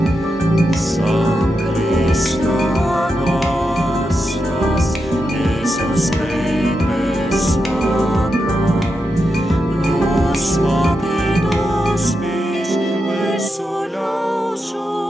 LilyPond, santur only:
\new Staff \with { instrumentName = "Santur" } { \time 4/4 \key a \minor \tempo 4 = 89 a'16 d''16 g''16 r16 e''16 r8 c''16 e'16 r16 a'16 a'16 a'16 r16 a'16 r16 | a'16 d''16 g''16 r16 e''16 r8 c''16 e'16 r16 a'16 g'16 e''16 r8. | a'16 d''16 g''16 r16 e''16 r8 c''16 e'16 r16 a'16 g'16 e''16 r8. | a'16 d''16 g''16 r16 e''16 r8 c''16 e'16 r16 a'16 g'16 e''16 r8. |
a'16 d''16 g''16 r16 e''16 r8 c''16 r2 | }